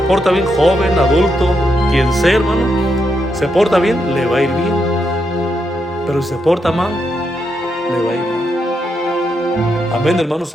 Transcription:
0.00 0.26 C2 soft
0.00 0.28 E3 soft
0.00 0.30 G4 soft
0.00 1.23 G4 soft
0.00 1.27 A#4 soft
0.00 0.30 G5 medium
0.29 1.27 C#2 soft
0.29 1.24 F3 soft
0.29 1.26 G#4 soft
0.29 1.25 A#4 soft
0.29 1.78 F5 medium
1.25 2.27 C2 soft
1.25 1.76 F3 soft
1.25 2.28 F4 soft
1.25 1.78 G#4 soft
1.25 2.30 G#4 soft
1.25 3.34 C5 soft
1.77 2.29 G#3 soft
1.77 2.28 F4 soft
1.77 2.28 C6 soft
2.28 3.33 C2 soft
2.28 3.35 G3 soft
2.28 3.35 E4 soft
2.28 3.35 G4 soft
2.28 2.82 A#5 soft
2.81 3.35 G5 soft
3.35 6.43 F2 soft
3.35 6.43 F3 soft
3.35 6.39 F4 soft
3.35 6.07 G#4 soft
3.35 6.44 G#4 soft
3.35 6.40 C5 soft
3.35 6.08 F5 soft
6.64 7.44 F1 soft
6.64 7.44 F2 soft
6.64 10.21 F3 soft
6.64 6.88 A3 soft
6.64 10.21 F4 soft
6.64 10.21 C5 soft
6.64 7.35 A5 medium
6.90 7.14 C4 soft
7.13 7.38 F4 soft
7.38 7.63 A4 soft
7.38 8.11 A#5 soft
7.62 7.87 F4 soft
7.85 8.10 C4 soft
8.09 8.34 A3 soft
8.09 8.59 A5 soft
8.34 8.59 C4 soft
8.59 8.83 F4 soft
8.59 9.54 G5 medium
8.82 9.07 A4 soft
9.06 9.31 F4 soft
9.30 9.55 C4 soft
9.54 10.21 A1 soft
9.54 10.21 A2 medium
9.54 9.77 A3 soft
9.54 10.21 F5 soft
9.78 10.03 C4 soft
10.03 10.21 F4 soft

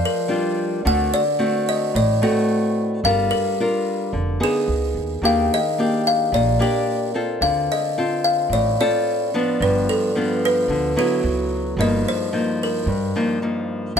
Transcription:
0.00 0.82 F3 medium
0.05 0.89 A#4 medium
0.28 0.82 G3 medium
0.28 0.82 D4 medium
0.28 0.83 F4 medium
0.85 1.11 D2 medium
0.85 1.92 D3 soft
0.85 1.21 A3 soft
0.85 1.21 C4 medium
0.85 1.21 F#4 medium
0.85 0.99 F#5 medium
1.14 1.64 D5 medium
1.39 1.94 A3 soft
1.39 1.94 C4 medium
1.39 1.94 F#4 medium
1.69 1.96 D#5 medium
1.94 2.21 A1 medium
1.94 3.01 A2 soft
1.94 2.24 D5 medium
2.22 3.00 A3 medium
2.22 3.00 C4 medium
2.22 3.00 F#4 medium
2.22 2.73 A4 medium
3.04 3.29 G1 medium
3.04 4.11 G3 medium
3.04 3.55 D4 soft
3.04 3.55 F4 soft
3.04 3.55 A#4 medium
3.04 3.33 F5 medium
3.31 4.36 A#4 medium
3.60 4.14 D4 soft
3.60 4.14 F4 medium
3.60 4.14 A#4 medium
4.13 4.39 F1 medium
4.13 4.65 D3 medium
4.40 5.20 B3 medium
4.40 5.20 D#4 medium
4.40 5.21 G#4 medium
4.40 5.27 G#4 medium
4.68 4.93 C#2 medium
4.95 5.20 D#2 medium
5.22 5.48 D#2 medium
5.22 6.29 D#3 soft
5.22 5.58 A#3 medium
5.22 5.58 D4 soft
5.22 5.59 G4 medium
5.22 5.52 F5 medium
5.54 6.08 D#5 medium
5.78 6.56 A#3 soft
5.78 6.56 D4 medium
5.78 6.56 G4 medium
6.07 6.34 F5 medium
6.32 6.57 A#1 medium
6.32 7.39 A#2 soft
6.32 6.59 D5 medium
6.59 7.10 A#3 medium
6.59 7.10 D4 medium
6.59 7.10 G4 medium
6.59 7.45 A#4 medium
7.14 7.92 C4 medium
7.14 7.92 F4 medium
7.14 7.92 A4 medium
7.41 7.66 D2 medium
7.41 8.48 D3 soft
7.41 7.70 F5 medium
7.72 8.26 D#5 medium
7.98 8.74 C4 medium
7.98 8.75 F4 soft
7.98 8.75 A4 medium
8.24 8.52 F5 medium
8.49 8.75 A1 medium
8.49 9.58 A2 soft
8.49 8.77 D5 medium
8.80 9.29 C4 medium
8.80 9.29 F4 medium
8.80 9.29 A4 medium
8.80 9.63 D5 medium
9.34 10.11 F3 medium
9.34 10.11 B3 medium
9.34 10.11 D4 medium
9.60 9.85 G1 loud
9.60 10.67 G2 medium
9.60 9.86 B4 medium
9.89 10.39 A4 medium
10.15 10.92 F3 soft
10.15 10.92 B3 medium
10.15 10.92 D4 medium
10.45 10.94 B4 medium
10.68 10.94 D2 medium
10.68 11.21 D3 medium
10.96 11.74 F#3 medium
10.96 11.74 B3 medium
10.96 11.74 E4 medium
10.96 11.82 F#4 medium
11.23 11.74 C#2 medium
11.77 12.03 G1 medium
11.77 12.84 G2 soft
11.77 12.28 F3 medium
11.77 12.28 A#3 soft
11.77 12.29 D#4 soft
11.77 12.07 D#5 medium
12.08 12.63 C5 medium
12.33 12.87 F3 medium
12.33 12.87 A#3 medium
12.33 12.87 D#4 medium
12.63 13.39 A#4 medium
12.86 13.12 G2 medium
12.86 13.94 G2 medium
13.16 13.38 F3 medium
13.16 13.38 A#3 medium
13.16 13.38 D#4 medium
13.42 13.94 F3 soft
13.42 13.94 A#3 soft
13.42 13.94 D#4 medium
13.96 13.99 A#1 medium

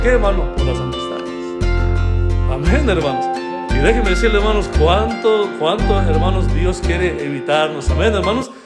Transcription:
0.00 0.41 F1 loud
0.00 0.22 F3 medium
0.00 0.23 C4 medium
0.00 0.24 F4 medium
0.00 0.24 A4 medium
0.00 0.59 F5 loud
0.24 0.57 F3 medium
0.24 0.57 C4 medium
0.24 0.58 F4 medium
0.24 0.58 A4 medium
0.57 0.86 C2 medium
0.57 0.75 F3 medium
0.57 0.75 C4 medium
0.57 0.74 F4 medium
0.57 0.73 A4 medium
0.57 0.90 D5 medium
0.75 0.91 C4 soft
0.75 0.92 F4 medium
0.75 0.92 A4 medium
0.92 1.24 F3 medium
0.92 1.25 C4 medium
0.92 1.26 F4 medium
0.92 1.27 A4 medium
0.92 1.58 D5 medium
1.26 1.60 F3 medium
1.26 1.60 C4 medium
1.26 1.61 F4 medium
1.26 1.61 A4 medium
1.61 2.49 F1 medium
1.61 1.79 F3 medium
1.61 1.79 C4 medium
1.61 1.78 F4 medium
1.61 1.76 A4 medium
1.61 2.62 F5 medium
1.77 1.95 C4 soft
1.77 1.95 F4 soft
1.77 1.96 A4 medium
1.95 2.28 F3 medium
1.95 2.29 C4 medium
1.95 2.30 F4 medium
1.95 2.31 A4 medium
2.30 2.64 F3 medium
2.30 2.64 C4 medium
2.30 2.65 F4 medium
2.30 2.65 A4 medium
2.65 2.95 C2 loud
2.65 2.83 F3 medium
2.65 2.82 C4 medium
2.65 2.81 F4 medium
2.65 2.80 A4 medium
2.65 3.01 F5 medium
2.81 2.99 C4 soft
2.81 3.00 F4 soft
2.81 3.00 A4 medium
2.99 3.32 F3 medium
2.99 3.33 C4 medium
2.99 3.34 F4 medium
2.99 3.34 A4 medium
2.99 3.36 G5 medium
3.34 3.68 F3 medium
3.34 3.69 C4 medium
3.34 3.69 F4 medium
3.34 3.70 A4 medium
3.34 3.70 A5 medium
3.69 4.58 G1 medium
3.69 3.87 G2 medium
3.69 3.87 D3 medium
3.69 3.87 F3 medium
3.69 3.87 A#3 medium
3.69 3.86 D4 medium
3.69 3.85 G4 medium
3.69 4.03 G5 medium
3.86 4.03 F3 soft
3.86 4.04 A#3 medium
3.86 4.05 D4 medium
3.86 4.04 G4 medium
4.04 4.37 F3 medium
4.04 4.38 A#3 medium
4.04 4.39 D4 medium
4.04 4.39 G4 medium
4.04 4.75 F5 loud
4.39 4.73 F3 medium
4.39 4.73 A#3 medium
4.39 4.73 D4 medium
4.39 4.73 G4 medium
4.73 5.04 D2 loud
4.73 4.91 G2 medium
4.73 4.91 D3 medium
4.73 4.92 F3 medium
4.73 4.91 A#3 medium
4.73 4.91 D4 medium
4.73 4.90 G4 medium
4.73 5.10 G5 medium
4.91 5.07 F3 soft
4.91 5.08 A#3 medium
4.91 5.08 D4 soft
4.91 5.09 G4 medium
5.08 5.41 F3 medium
5.08 5.42 A#3 medium
5.08 5.42 D4 medium
5.08 5.43 G4 medium
5.08 5.76 F5 medium
5.42 5.78 F3 medium
5.42 5.78 A#3 medium
5.42 5.78 D4 medium
5.42 5.79 G4 medium
5.78 6.67 G1 loud
5.78 5.96 G2 medium
5.78 5.96 D3 medium
5.78 5.96 F3 medium
5.78 5.96 A#3 medium
5.78 5.95 D4 medium
5.78 5.94 G4 medium
5.78 7.50 G5 medium
5.96 6.12 F3 medium
5.96 6.13 A#3 soft
5.96 6.13 D4 medium
5.96 6.13 G4 medium
6.13 6.47 F3 medium
6.13 6.48 A#3 medium
6.13 6.49 D4 medium
6.13 6.49 G4 medium
6.48 6.82 F3 medium
6.48 6.83 A#3 medium
6.48 6.83 D4 medium
6.48 6.84 G4 medium
6.83 7.12 D2 medium
6.83 7.00 G2 medium
6.83 7.01 D3 loud
6.83 7.01 F3 loud
6.83 7.01 A#3 loud
6.83 7.00 D4 medium
6.83 6.99 G4 medium
7.00 7.17 F3 medium
7.00 7.18 A#3 medium
7.00 7.18 D4 medium
7.00 7.18 G4 medium
7.18 7.51 F3 medium
7.18 7.52 A#3 medium
7.18 7.53 D4 medium
7.18 7.53 G4 medium
7.52 7.87 F3 medium
7.52 7.88 A#3 medium
7.52 7.88 D4 medium
7.52 7.88 G4 medium
7.87 8.43 D#2 medium
7.87 8.22 D#3 medium
7.87 8.21 F3 medium
7.87 8.22 A#3 medium
7.87 8.22 D#4 medium
7.87 8.23 G4 medium
8.22 8.40 F3 medium
8.22 8.40 A#3 medium
8.22 8.40 D#4 medium
8.22 8.39 G4 medium
8.22 8.43 C6 medium

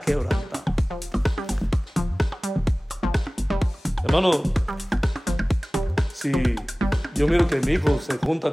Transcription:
0.07 0.21 D1 medium
0.07 closed hi-hat medium
0.07 open hi-hat medium
0.07 percussion blips medium
0.20 0.28 G2 medium
0.20 closed hi-hat soft
0.31 0.37 G3 medium
0.31 kick loud
0.31 cross-stick medium
0.31 snare loud
0.31 closed hi-hat medium
0.54 closed hi-hat medium
0.54 open hi-hat medium
0.54 percussion blips medium
0.54 percussion blips soft
0.67 1.09 D1 loud
0.67 percussion blips medium
0.78 kick loud
0.78 closed hi-hat medium
0.90 0.94 F3 medium
1.02 closed hi-hat medium
1.02 open hi-hat loud
1.14 1.22 G1 loud
1.14 closed hi-hat soft
1.14 percussion blips soft
1.25 kick loud
1.25 cross-stick loud
1.25 snare loud
1.25 closed hi-hat medium
1.38 1.43 G3 medium
1.38 closed hi-hat soft
1.38 percussion blips medium
1.49 1.58 G1 medium
1.49 snare soft
1.49 closed hi-hat medium
1.49 open hi-hat loud
1.49 percussion blips medium
1.61 1.69 F1 medium
1.73 kick loud
1.73 closed hi-hat medium
1.73 percussion blips soft
1.86 snare soft
1.96 2.10 D1 loud
1.96 2.00 F3 medium
1.96 closed hi-hat medium
1.96 open hi-hat medium
1.96 percussion blips medium
2.09 2.17 G2 medium
2.20 kick loud
2.20 cross-stick medium
2.20 snare loud
2.20 closed hi-hat medium
2.32 percussion blips medium
2.32 percussion blips soft
2.43 2.50 G3 medium
2.43 closed hi-hat medium
2.43 open hi-hat medium
2.56 2.98 D1 medium
2.67 kick loud
2.67 closed hi-hat medium
2.90 closed hi-hat medium
2.90 open hi-hat loud
2.90 percussion blips soft
3.03 3.11 G1 loud
3.03 3.07 F3 medium
3.14 kick loud
3.14 cross-stick medium
3.14 snare loud
3.14 closed hi-hat medium
3.14 open hi-hat soft
3.14 percussion blips medium
3.27 percussion blips medium
3.38 3.47 G1 medium
3.38 closed hi-hat medium
3.38 open hi-hat loud
3.50 3.58 F1 medium
3.50 3.56 G3 medium
3.50 percussion blips soft
3.61 kick loud
3.61 open hi-hat medium
3.85 3.99 D1 loud
3.85 closed hi-hat medium
3.85 open hi-hat medium
3.85 percussion blips medium
3.97 4.06 G2 medium
3.97 closed hi-hat soft
3.97 percussion blips medium
4.09 4.13 F3 medium
4.09 kick loud
4.09 cross-stick medium
4.09 snare loud
4.09 closed hi-hat medium
4.09 percussion blips soft
4.32 closed hi-hat medium
4.32 open hi-hat medium
4.32 percussion blips medium
4.45 4.86 D1 loud
4.45 open hi-hat soft
4.56 kick loud
4.56 closed hi-hat medium
4.56 percussion blips soft
4.68 4.74 G3 medium
4.80 closed hi-hat medium
4.80 open hi-hat medium
4.92 5.00 G1 loud
4.92 closed hi-hat soft
4.92 percussion blips medium
5.03 kick loud
5.03 cross-stick medium
5.03 snare loud
5.03 closed hi-hat medium
5.16 closed hi-hat soft
5.16 percussion blips medium
5.16 percussion blips soft
5.27 5.36 G1 medium
5.27 5.29 F3 medium
5.27 snare soft
5.27 closed hi-hat medium
5.27 open hi-hat medium
5.39 5.47 F1 medium
5.39 percussion blips medium
5.50 kick loud
5.50 closed hi-hat medium
5.63 snare soft
5.63 closed hi-hat soft
5.63 percussion blips soft
5.74 5.88 D1 medium
5.74 5.80 G3 medium
5.74 closed hi-hat medium
5.74 open hi-hat medium
5.74 percussion blips medium
5.74 percussion blips soft
5.87 5.95 G2 medium
5.97 kick loud
5.97 cross-stick medium
5.97 snare loud
5.97 closed hi-hat medium
5.97 percussion blips medium
6.10 closed hi-hat soft
6.21 closed hi-hat medium
6.21 open hi-hat medium
6.21 percussion blips soft
6.34 6.75 D1 medium
6.34 6.36 F3 medium
6.34 closed hi-hat soft
6.34 percussion blips soft
6.45 kick loud
6.45 closed hi-hat medium
6.45 percussion blips medium
6.57 closed hi-hat soft
6.57 percussion blips medium
6.68 closed hi-hat medium
6.68 open hi-hat medium
6.68 percussion blips soft
6.81 6.89 G1 loud
6.81 6.87 G3 medium
6.92 kick loud
6.92 cross-stick medium
6.92 snare loud
6.92 closed hi-hat medium
6.92 percussion blips soft
7.04 percussion blips medium
7.16 7.25 G1 medium
7.16 closed hi-hat medium
7.16 open hi-hat medium
7.28 7.36 F1 medium
7.28 percussion blips soft
7.39 7.42 F3 medium
7.39 kick loud
7.39 open hi-hat medium
7.39 percussion blips medium
7.52 closed hi-hat soft
7.52 percussion blips medium
7.52 percussion blips soft
7.63 7.77 D1 medium
7.63 closed hi-hat medium
7.63 open hi-hat medium
7.63 percussion blips medium
7.75 7.84 G2 medium
7.75 closed hi-hat soft
7.75 percussion blips soft
7.87 7.93 G3 medium
7.87 kick loud
7.87 cross-stick medium
7.87 snare loud
7.87 closed hi-hat medium
8.10 closed hi-hat medium
8.10 open hi-hat medium
8.10 percussion blips medium
8.10 percussion blips soft
8.23 8.26 D1 medium
8.23 percussion blips medium

